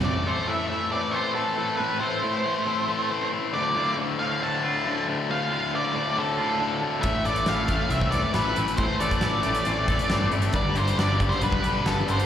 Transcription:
<<
  \new Staff \with { instrumentName = "Lead electric guitar" } { \time 4/4 \key a \minor \tempo 4 = 137 d''8 c''8 e''8 e''8 d''8 c''8 a'4 | b'8 c''2. r8 | d''4 r8 f''8 a''4. r8 | f''4 d''4 a'4. r8 |
e''8 d''8 f''8 f''8 e''8 d''8 b'4 | c''8 d''2. r8 | d''8 c''8 \tuplet 3/2 { d''8. r16 c''8 } b'4 a'8 c''8 | }
  \new Staff \with { instrumentName = "Clean electric guitar" } { \time 4/4 \key a \minor a,8 a'8 e'8 a8 c'8 a'8 c'8 e'8 | a,8 a'8 e'8 a8 c'8 a'8 c'8 e'8 | d,8 f'8 a8 a,8 d8 f'8 d8 a8 | d,8 f'8 a8 a,8 d8 f'8 d8 a8 |
a,8 a'8 e'8 a8 c'8 a'8 c'8 e'8 | a,8 a'8 e'8 a8 c'8 a'8 c'8 e'8 | g,8 g'8 d'8 g8 b8 g'8 b8 d'8 | }
  \new Staff \with { instrumentName = "Distorted electric guitar" } { \clef bass \time 4/4 \key a \minor <a, e a>8 <a, e a>8 <a, e a>8 <a, e a>8 <a, e a>8 <a, e a>8 <a, e a>8 <a, e a>8 | <a, e a>8 <a, e a>8 <a, e a>8 <a, e a>8 <a, e a>8 <a, e a>8 <a, e a>8 <a, e a>8 | <d, a, d>8 <d, a, d>8 <d, a, d>8 <d, a, d>8 <d, a, d>8 <d, a, d>8 <d, a, d>8 <d, a, d>8 | <d, a, d>8 <d, a, d>8 <d, a, d>8 <d, a, d>8 <d, a, d>8 <d, a, d>8 <d, a, d>8 <d, a, d>8 |
<a, e a>8 <a, e a>8 <a, e a>8 <a, e a>8 <a, e a>8 <a, e a>8 <a, e a>8 <a, e a>8 | <a, e a>8 <a, e a>8 <a, e a>8 <a, e a>8 <a, e a>8 <a, e a>8 <a, e a>8 <a, e a>8 | <g, d g>8 <g, d g>8 <g, d g>8 <g, d g>8 <g, d g>8 <g, d g>8 <g, d g>8 <g, d g>8 | }
  \new Staff \with { instrumentName = "Picked electric bass" } { \clef bass \time 4/4 \key a \minor r1 | r1 | r1 | r1 |
a,,8 a,,8 a,,4 c,4 a,,8 a,,8 | a,,8 a,,8 a,,8 a,,8 a,,4 g,8 g,,8 | g,,8 g,,8 g,,4 b,,4 g,,8 g,,8 | }
  \new DrumStaff \with { instrumentName = "Drums" } \drummode { \time 4/4 r4 r4 r4 r4 | r4 r4 r4 r4 | r4 r4 r4 r4 | r4 r4 r4 r4 |
<hh bd>8 hh16 hh16 <hh sn>8 <hh bd>8 hh16 bd16 hh8 <hh sn>8 hh16 hh16 | <hh bd>8 hh16 <hh bd>16 <hh sn>8 hh16 <hh sn>16 hh8 <hh bd>16 hh16 <hh sn>8 hh16 hh16 | <hh bd>8 hh16 hh16 <hh sn>8 <hh bd>16 sn16 hh16 bd16 hh8 <hh sn>8 hh16 hh16 | }
>>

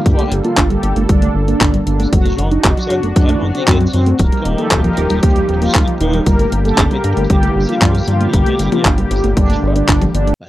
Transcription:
<<
  \new Staff \with { instrumentName = "Analog polysynth" } { \time 4/4 \key g \minor \tempo 4 = 116 g'8. f'8 g'8. d'8. d'8. d'8 | fis'8. ees'8 fis'8. d'8. c'8. c'8 | bes'8. a'8 bes'8. g'8. f'8. ees'8 | bes'8. a'8 bes'8. g'8. f'8. f'8 |
g'8. f'8 g'8. d'8. d'8. d'8 | }
  \new Staff \with { instrumentName = "Analog synth pad" } { \time 4/4 \key g \minor << { <d bes a'>1 | <d' fis'>1 | <f ees' g'>1 | <d g'>1~ |
<d g'>1 | } \\ { g1 | r1 | <g bes>1~ | <g bes>1~ |
<g bes>1 | } >> }
  \new Staff \with { instrumentName = "Synth arpeggio sound" } { \time 4/4 \key g \minor g16 a16 r16 bes16 d'16 g16 r16 a16 g16 a16 r16 bes16 d'16 g16 r16 a16 | fis16 a16 r16 d'16 fis'16 fis16 r16 a16 fis16 a16 r16 d'16 fis'16 fis16 r16 a16 | f16 g16 r16 bes16 ees'16 f16 r16 g16 f16 g16 r16 bes16 ees'16 f16 r16 g16 | g16 a16 r16 bes16 d'16 g16 r16 a16 g16 a16 r16 bes16 d'16 g16 r16 a16 |
g16 a16 r16 bes16 d'16 g16 r16 a16 g16 a16 r16 bes16 d'16 g16 r16 a16 | }
  \new Staff \with { instrumentName = "Analog synth bass" } { \clef bass \time 4/4 \key g \minor g,,16 r16 g,,16 r16 g,,8 g,,16 g,,16 g,,8 g,,8 g,,8 g,,8 | fis,,8 fis,,8 fis,,16 r16 fis,16 fis,,16 fis,,8 fis,,16 r16 fis,8 fis,8 | ees,,16 r16 ees,,16 r16 ees,,8 ees,,16 ees,,16 ees,,8 ees,,8 ees,,16 r16 ees,,8 | g,,8 g,,8 g,,16 r16 g,16 g,,16 g,,8 g,,16 r16 g,8 g,8 |
g,,16 r16 g,,16 r16 g,,8 g,,16 g,,16 g,,8 g,,8 g,,8 g,,8 | }
  \new DrumStaff \with { instrumentName = "Drums" } \drummode { \time 4/4 <hh bd>16 hh16 hh16 hh16 <hc hh bd>16 hh16 hh16 hh16 <hh bd>16 hh8 hh16 <hc hh bd>16 hh16 hh16 hh16 | <hh bd>16 hh16 hh16 hh16 <hc hh bd>16 hh16 hh16 hh16 <hh bd>16 hh8 hh16 <hc hh bd>16 hh16 hh16 hh16 | <hh bd>16 hh16 hh16 hh16 <hc hh bd>16 hh16 hh16 hh16 <hh bd>16 hh16 hh16 hh16 <hc hh bd>16 hh16 hh16 hh16 | <hh bd>16 hh16 hh16 hh16 <hc hh bd>16 hh16 hh16 hh16 <hh bd>16 hh8 hh16 <hc hh bd tommh>16 hh16 hh16 hh16 |
<hh bd>16 hh16 hh16 <hh tommh>16 <hc hh bd>16 hh16 hh16 hh16 <hh bd>16 hh8 hh16 <hc hh bd>16 <hh tommh>16 hh16 hh16 | }
>>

